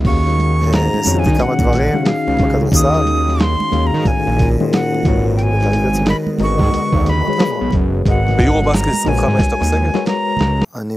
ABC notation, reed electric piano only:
X:1
M:4/4
L:1/16
Q:"Swing 16ths" 1/4=90
K:G#m
V:1 name="Reed electric piano"
[D,CFG^e]4- [D,CFGe] z [D,CFGc]4- [D,CFGc] [D,CFGe]4- [D,CFGe] | [D,CFG^e]4- [D,CFGe] z [D,CFGe]4- [D,CFGe] [D,CFG^B]3 [G,FA=Bc]2- | [G,FABc]4- [G,FABc] z [G,FABd]4- [G,FABd] [G,FGBc]4- [G,FGBc] | [G,FABd]4- [G,FABd] z [G,FABc]4- [G,FABc] [G,FABc]4- [G,FABc] |]